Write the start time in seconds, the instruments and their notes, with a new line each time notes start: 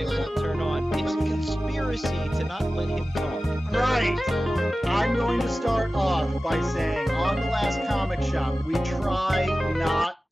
Already playing: tonewheel organ C4 C#4 G#4, string section F5 C6 C#6
0.08 fingered electric bass G1, electric slide guitar A#4, cajon bass
0.26 electric slide guitar G#4
0.36 fingered electric bass F1, tonewheel organ G#3 D#4 G4, string section G5 D#6, cajon bass
0.55 electric slide guitar F4
0.65 cajon slap
0.91 tonewheel organ G#3 D#4 G4, clean electric guitar G#3 C4 D#4 G4, cajon slap
0.95 electric slide guitar D#4
1.20 fingered electric bass D#2, cajon bass
1.48 fingered electric bass G#1, tonewheel organ G#3 D#4 G4, cajon slap
1.77 cajon slap
2.03 fingered electric bass F1, tonewheel organ G#3 D#4 A#4, clean electric guitar G#3 C4 D#4 G4, cajon slap
2.32 fingered electric bass D#2, cajon bass
2.59 fingered electric bass F1, tonewheel organ G#3 D#4 F4, cajon bass
2.75 cajon slap
2.88 cajon slap
3.15 clean electric guitar G#3 C4 D#4 G4, tonewheel organ G#3 D#4 A#4, cajon slap
3.44 fingered electric bass D#2, cajon bass
3.59 cajon slap
3.71 fingered electric bass G#1, tonewheel organ G#3 D#4 G4, electric slide guitar C5, cajon slap
3.88 electric slide guitar A#4, cajon slap
4.00 electric slide guitar F4, cajon slap
4.18 electric slide guitar C5
4.27 fingered electric bass F1, tonewheel organ G#3 D#4 G#4, clean electric guitar G#3 C4 D#4 G4, electric slide guitar A#4, cajon slap
4.46 electric slide guitar F4
4.55 fingered electric bass F2, electric slide guitar C5, cajon bass
4.73 electric slide guitar A#4
4.83 fingered electric bass A#1, tonewheel organ C4 C#4 G#4, electric slide guitar F4, string section C6 C#6, cajon bass
4.98 electric slide guitar C5, cajon slap
5.11 electric slide guitar A#4, cajon slap
5.28 electric slide guitar F4
5.39 clean electric guitar F3 C4 C#4 G#4, tonewheel organ C4 C#4 G#4, electric slide guitar F4, cajon slap
5.67 fingered electric bass G#1, cajon bass
5.94 fingered electric bass C#2, tonewheel organ C4 C#4 G#4, cajon slap
6.23 cajon slap
6.50 fingered electric bass A#1, clean electric guitar F3 C4 C#4 G#4, tonewheel organ C4 C#4 G#4, electric slide guitar F4, cajon slap
6.68 electric slide guitar G#4
6.79 fingered electric bass G#1, cajon bass
6.94 electric slide guitar A#4, cajon slap
7.06 fingered electric bass A#1, tonewheel organ C4 C#4 G#4, electric slide guitar C5, cajon bass
7.25 electric slide guitar D#5
7.35 electric slide guitar F5, cajon slap
7.61 clean electric guitar F3 C4 C#4 G#4, tonewheel organ C4 C#4 A#4, cajon slap
7.65 electric slide guitar F5
7.90 fingered electric bass G#1, cajon bass
8.05 cajon slap
8.17 fingered electric bass C#2, tonewheel organ C4 C#4 G#4, cajon slap
8.46 cajon slap
8.72 fingered electric bass A#1, clean electric guitar F3 C4 C#4 G#4, tonewheel organ C4 C#4 F4, cajon slap
9.02 fingered electric bass G#1, cajon bass
9.28 fingered electric bass F1, tonewheel organ G#3 D#4 G4, string section F5 G5 D#6, cajon bass
9.33 electric slide guitar F5
9.48 electric slide guitar D#5
9.58 electric slide guitar C5, cajon slap
9.75 electric slide guitar B4
9.84 clean electric guitar D#3 G#3 C4 G4, tonewheel organ G#3 D#4 G#4, cajon slap
9.89 electric slide guitar A#4